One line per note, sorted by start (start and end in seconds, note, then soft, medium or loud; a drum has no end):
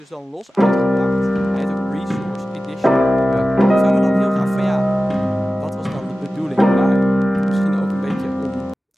0.57 1.19 C2 medium
0.57 2.80 G3 medium
0.57 2.81 C4 medium
0.57 2.81 F4 medium
0.62 2.82 A#4 medium
0.62 2.83 D5 medium
1.22 muted upright bass stroke soft
1.35 2.07 F2 medium
2.10 2.82 A#1 medium
2.84 3.57 C2 medium
2.84 3.58 C4 medium
2.84 3.60 E4 medium
2.84 3.60 G4 medium
2.84 3.61 A#4 medium
2.84 3.61 D5 medium
3.57 4.19 F1 medium
3.57 6.55 G3 medium
3.57 6.56 C4 medium
3.57 6.57 F4 medium
3.62 6.57 A#4 medium
3.62 3.70 D5 soft
3.70 6.61 D#5 medium
4.22 muted upright bass stroke soft
4.36 5.07 C2 medium
5.10 5.82 G#1 medium
5.85 6.56 B1 medium
6.57 7.18 C2 medium
6.57 8.74 G3 medium
6.57 8.74 C4 medium
6.57 8.74 F4 medium
6.62 8.74 A#4 medium
6.62 8.74 D5 medium
7.21 muted upright bass stroke soft
7.35 8.06 G2 medium
8.10 8.74 F2 medium